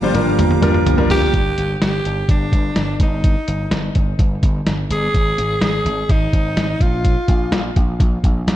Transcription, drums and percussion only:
0.15 closed hi-hat medium
0.15 mid tom medium
0.39 closed hi-hat medium
0.39 mid tom medium
0.51 mid tom medium
0.62 closed hi-hat medium
0.62 mid tom medium
0.74 mid tom medium
0.87 closed hi-hat medium
0.87 floor tom loud
0.98 floor tom medium
1.10 floor tom loud
1.10 open hi-hat medium
1.22 floor tom medium
1.34 kick medium
1.34 closed hi-hat medium
1.58 closed hi-hat medium
1.82 snare loud
1.82 closed hi-hat medium
2.05 closed hi-hat medium
2.29 kick medium
2.29 closed hi-hat medium
2.52 kick medium
2.52 closed hi-hat medium
2.76 snare medium
2.76 closed hi-hat medium
3.00 kick medium
3.00 closed hi-hat medium
3.24 kick medium
3.24 closed hi-hat medium
3.48 closed hi-hat medium
3.71 snare loud
3.71 closed hi-hat medium
3.95 kick medium
3.95 closed hi-hat medium
4.19 kick medium
4.19 closed hi-hat medium
4.43 kick medium
4.43 closed hi-hat medium
4.67 snare medium
4.67 closed hi-hat medium
4.91 closed hi-hat medium
5.14 kick loud
5.14 closed hi-hat medium
5.38 closed hi-hat medium
5.62 snare loud
5.62 closed hi-hat medium
5.86 closed hi-hat medium
6.09 kick medium
6.09 closed hi-hat medium
6.33 kick medium
6.33 closed hi-hat medium
6.57 snare medium
6.57 closed hi-hat medium
6.81 kick medium
6.81 closed hi-hat medium
7.05 kick medium
7.05 closed hi-hat medium
7.28 kick medium
7.28 closed hi-hat medium
7.52 snare loud
7.52 closed hi-hat medium
7.76 kick medium
7.76 closed hi-hat medium
8.00 kick medium
8.00 closed hi-hat medium
8.24 kick medium
8.24 closed hi-hat medium
8.48 snare medium
8.48 closed hi-hat medium

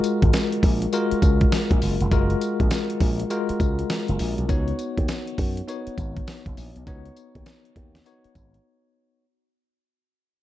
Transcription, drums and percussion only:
0.04 closed hi-hat medium
0.04 tambourine medium
0.22 kick medium
0.22 closed hi-hat medium
0.33 snare loud
0.33 closed hi-hat medium
0.33 tambourine loud
0.33 cowbell medium
0.52 closed hi-hat medium
0.63 kick loud
0.63 open hi-hat medium
0.82 closed hi-hat medium
0.93 closed hi-hat medium
0.93 tambourine medium
0.93 cowbell medium
1.11 closed hi-hat medium
1.22 kick medium
1.22 closed hi-hat medium
1.22 tambourine medium
1.41 kick loud
1.41 closed hi-hat soft
1.52 snare loud
1.52 closed hi-hat medium
1.52 tambourine medium
1.52 cowbell medium
1.71 kick loud
1.71 closed hi-hat medium
1.82 open hi-hat medium
1.82 tambourine medium
2.01 closed hi-hat medium
2.11 kick loud
2.11 closed hi-hat medium
2.11 tambourine medium
2.11 cowbell medium
2.30 closed hi-hat soft
2.41 closed hi-hat medium
2.41 tambourine medium
2.60 kick medium
2.60 closed hi-hat medium
2.71 snare loud
2.71 closed hi-hat medium
2.71 tambourine loud
2.71 cowbell medium
2.90 closed hi-hat medium
3.00 kick loud
3.00 open hi-hat medium
3.20 closed hi-hat medium
3.30 closed hi-hat medium
3.30 tambourine medium
3.30 cowbell medium
3.49 closed hi-hat medium
3.60 kick medium
3.60 closed hi-hat medium
3.60 tambourine medium
3.79 closed hi-hat soft
3.90 snare loud
3.90 closed hi-hat medium
3.90 tambourine medium
3.90 cowbell medium
4.08 closed hi-hat medium
4.19 open hi-hat medium
4.19 tambourine medium
4.38 closed hi-hat medium
4.49 kick loud
4.49 closed hi-hat medium
4.49 tambourine medium
4.49 cowbell medium
4.68 closed hi-hat soft
4.79 closed hi-hat medium
4.79 tambourine medium
4.98 kick medium
4.98 closed hi-hat medium
5.08 snare loud
5.08 closed hi-hat medium
5.08 tambourine medium
5.08 cowbell medium
5.27 closed hi-hat medium
5.38 kick medium
5.38 open hi-hat medium
5.57 closed hi-hat medium
5.68 closed hi-hat medium
5.68 tambourine medium
5.68 cowbell medium
5.87 closed hi-hat medium
5.98 kick medium
5.98 closed hi-hat medium
5.98 tambourine medium
6.17 kick loud
6.17 closed hi-hat medium
6.27 snare loud
6.27 closed hi-hat medium
6.27 tambourine loud
6.27 cowbell medium
6.46 kick loud
6.46 closed hi-hat medium
6.57 open hi-hat medium
6.57 tambourine medium
6.76 closed hi-hat medium
6.87 kick loud
6.87 closed hi-hat medium
6.87 tambourine medium
6.87 cowbell medium
7.05 closed hi-hat soft
7.16 closed hi-hat medium
7.16 tambourine medium
7.35 kick medium
7.35 closed hi-hat medium
7.46 snare loud
7.46 closed hi-hat medium
7.46 tambourine loud
7.46 cowbell medium
7.65 closed hi-hat medium
7.76 kick medium
7.76 closed hi-hat medium
7.95 snare medium
7.95 closed hi-hat medium
8.06 closed hi-hat medium
8.06 tambourine medium
8.06 cowbell medium
8.24 closed hi-hat soft
8.35 kick medium
8.35 closed hi-hat medium
8.35 tambourine medium
8.54 closed hi-hat soft

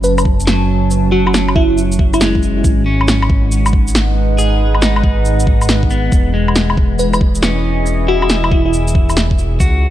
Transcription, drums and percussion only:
0.04 shaker medium
0.18 low woodblock medium
0.18 shaker medium
0.25 kick loud
0.40 shaker medium
0.47 snare loud
0.47 shaker medium
0.91 shaker medium
1.27 low woodblock medium
1.34 snare loud
1.34 shaker medium
1.48 low woodblock medium
1.56 kick loud
1.78 shaker medium
1.92 shaker medium
1.99 kick loud
2.14 low woodblock soft
2.14 shaker medium
2.21 snare loud
2.21 shaker medium
2.35 kick medium
2.43 shaker soft
2.64 kick loud
2.64 shaker medium
3.01 low woodblock soft
3.08 snare loud
3.08 shaker medium
3.22 low woodblock medium
3.30 kick loud
3.52 shaker medium
3.66 low woodblock medium
3.66 shaker medium
3.73 kick loud
3.88 shaker medium
3.95 snare loud
3.95 shaker medium
4.38 shaker medium
4.75 low woodblock soft
4.82 snare loud
4.82 shaker medium
4.96 low woodblock medium
5.04 kick loud
5.25 shaker medium
5.40 shaker medium
5.47 kick loud
5.61 low woodblock soft
5.61 shaker medium
5.69 snare loud
5.69 shaker medium
5.83 kick medium
5.90 shaker soft
6.12 kick loud
6.12 shaker medium
6.48 low woodblock soft
6.56 snare loud
6.56 shaker medium
6.70 low woodblock medium
6.77 kick loud
6.99 shaker medium
7.13 low woodblock medium
7.13 shaker medium
7.21 kick loud
7.35 shaker soft
7.43 snare loud
7.43 shaker medium
7.86 shaker medium
8.22 low woodblock medium
8.30 snare loud
8.30 shaker medium
8.44 low woodblock medium
8.52 kick loud
8.73 shaker medium
8.88 shaker medium
8.95 kick loud
9.10 low woodblock soft
9.10 shaker medium
9.17 snare loud
9.17 shaker medium
9.31 kick medium
9.38 shaker soft
9.60 kick loud
9.60 shaker medium

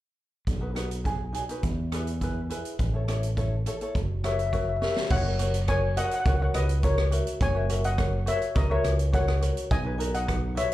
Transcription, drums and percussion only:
0.47 kick medium
0.47 closed hi-hat medium
0.76 cross-stick medium
0.76 closed hi-hat medium
0.91 closed hi-hat medium
1.05 kick medium
1.05 closed hi-hat soft
1.34 closed hi-hat medium
1.49 closed hi-hat soft
1.63 kick medium
1.63 closed hi-hat medium
1.92 cross-stick medium
1.92 closed hi-hat medium
2.07 closed hi-hat medium
2.21 kick medium
2.21 closed hi-hat medium
2.50 closed hi-hat medium
2.65 closed hi-hat medium
2.79 kick medium
2.79 closed hi-hat medium
3.08 cross-stick medium
3.08 closed hi-hat medium
3.23 closed hi-hat medium
3.37 kick medium
3.37 closed hi-hat soft
3.66 closed hi-hat medium
3.81 closed hi-hat soft
3.95 kick medium
3.95 closed hi-hat medium
4.24 cross-stick medium
4.24 closed hi-hat medium
4.39 closed hi-hat soft
4.53 kick medium
4.53 closed hi-hat soft
4.82 snare soft
4.96 snare medium
5.10 kick loud
5.10 crash loud
5.39 closed hi-hat medium
5.54 closed hi-hat medium
5.68 kick medium
5.68 cross-stick medium
5.68 closed hi-hat medium
5.97 closed hi-hat medium
6.11 closed hi-hat medium
6.25 kick loud
6.25 closed hi-hat medium
6.54 cross-stick medium
6.54 closed hi-hat medium
6.69 closed hi-hat medium
6.83 kick medium
6.83 closed hi-hat medium
6.98 cross-stick medium
7.12 closed hi-hat medium
7.27 closed hi-hat medium
7.41 kick loud
7.41 closed hi-hat medium
7.69 closed hi-hat medium
7.84 closed hi-hat medium
7.98 kick medium
7.98 cross-stick medium
7.98 closed hi-hat medium
8.27 closed hi-hat medium
8.42 closed hi-hat medium
8.55 kick loud
8.55 closed hi-hat medium
8.84 cross-stick medium
8.84 closed hi-hat medium
8.99 closed hi-hat medium
9.14 kick medium
9.14 closed hi-hat medium
9.28 cross-stick medium
9.42 closed hi-hat medium
9.57 closed hi-hat medium
9.71 kick loud
9.71 closed hi-hat medium
10.00 closed hi-hat medium
10.14 closed hi-hat medium
10.28 kick medium
10.28 cross-stick medium
10.28 closed hi-hat medium
10.57 closed hi-hat medium

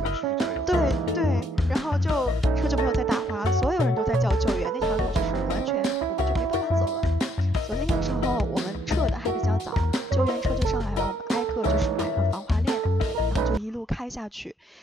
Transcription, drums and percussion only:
0.06 closed hi-hat medium
0.40 snare loud
0.40 closed hi-hat loud
0.73 closed hi-hat medium
0.91 kick medium
0.91 snare soft
1.08 closed hi-hat medium
1.42 closed hi-hat medium
1.58 kick medium
1.58 snare soft
1.75 snare loud
1.75 closed hi-hat medium
2.08 kick medium
2.08 snare soft
2.08 open hi-hat medium
2.43 kick loud
2.43 closed hi-hat loud
2.61 snare soft
2.78 closed hi-hat medium
2.94 kick medium
3.11 snare loud
3.11 closed hi-hat medium
3.45 snare soft
3.45 closed hi-hat medium
3.63 kick loud
3.80 closed hi-hat medium
4.14 closed hi-hat medium
4.30 kick medium
4.30 snare soft
4.48 snare loud
4.48 closed hi-hat loud
4.82 snare soft
4.82 open hi-hat medium
4.99 kick medium
5.16 kick loud
5.16 closed hi-hat loud
5.16 tambourine soft
5.34 snare soft
5.50 closed hi-hat medium
5.50 tambourine medium
5.84 snare loud
5.84 closed hi-hat medium
5.84 tambourine loud
6.18 closed hi-hat medium
6.18 tambourine medium
6.35 kick loud
6.35 snare soft
6.53 closed hi-hat medium
6.53 tambourine medium
6.87 closed hi-hat medium
6.87 tambourine soft
7.03 kick medium
7.03 snare soft
7.21 snare loud
7.21 closed hi-hat loud
7.21 tambourine medium
7.54 kick medium
7.54 snare soft
7.54 open hi-hat medium
7.54 tambourine soft
7.89 kick loud
7.89 closed hi-hat loud
7.89 tambourine soft
8.06 snare soft
8.23 closed hi-hat medium
8.23 tambourine medium
8.40 kick loud
8.57 snare loud
8.57 closed hi-hat loud
8.57 tambourine loud
8.92 snare soft
8.92 closed hi-hat medium
8.92 tambourine medium
9.09 kick medium
9.25 closed hi-hat medium
9.25 tambourine medium
9.60 closed hi-hat medium
9.60 tambourine medium
9.76 kick medium
9.76 snare soft
9.93 snare loud
9.93 closed hi-hat loud
9.93 tambourine medium
10.26 snare soft
10.26 open hi-hat medium
10.45 kick medium
10.61 kick loud
10.61 closed hi-hat loud
10.61 tambourine soft
10.79 snare soft
10.96 closed hi-hat medium
10.96 tambourine medium
11.30 snare loud
11.30 closed hi-hat medium
11.30 tambourine loud
11.64 closed hi-hat medium
11.64 tambourine medium
11.82 kick loud
11.82 snare soft
11.99 closed hi-hat loud
11.99 tambourine medium
12.32 closed hi-hat medium
12.32 tambourine soft
12.50 kick medium
12.50 snare soft
12.67 snare loud
12.67 closed hi-hat loud
12.67 tambourine medium
13.01 kick loud
13.01 snare soft
13.01 open hi-hat medium
13.01 tambourine soft
13.35 kick loud
13.35 closed hi-hat loud
13.35 tambourine soft
13.53 snare soft

